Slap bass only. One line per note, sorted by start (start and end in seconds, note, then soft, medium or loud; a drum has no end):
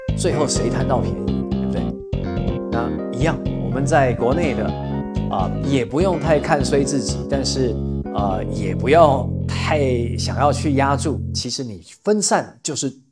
0.08 0.30 G#1 medium
0.32 0.44 A#2 medium
0.45 muted slap bass stroke soft
0.55 0.78 F1 medium
0.80 1.15 F1 medium
1.17 muted slap bass stroke soft
1.27 1.40 C2 medium
1.41 muted slap bass stroke soft
1.51 1.74 C2 medium
1.76 1.88 A#1 medium
2.00 muted slap bass stroke soft
2.12 2.23 F1 medium
2.23 2.36 F2 medium
2.36 2.46 F1 medium
2.47 2.60 F1 medium
2.61 muted slap bass stroke soft
2.72 2.95 D#2 medium
3.21 3.33 F1 medium
3.45 4.14 F1 medium
4.18 muted slap bass stroke soft
4.31 4.42 C2 medium
4.43 4.65 C#2 medium
4.68 5.02 C#2 medium
5.05 muted slap bass stroke soft
5.16 5.28 G#1 medium
5.29 muted slap bass stroke soft
5.39 5.62 G#1 medium
5.63 5.76 F2 medium
5.88 muted slap bass stroke soft
6.00 6.11 C#2 medium
6.12 6.24 C#3 medium
6.26 6.35 C#2 medium
6.36 6.48 C#2 medium
6.49 muted slap bass stroke soft
6.60 6.83 B1 medium
7.08 7.21 C#2 medium
7.33 8.02 C#2 medium
8.05 muted slap bass stroke soft
8.18 8.29 C#2 medium
8.30 11.38 F1 medium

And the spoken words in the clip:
最后谁贪到便宜，对不对？那一样，我们在国内的啊，也不用太看衰自己，但是。呃，也不要太想要去压住，其实你分散就是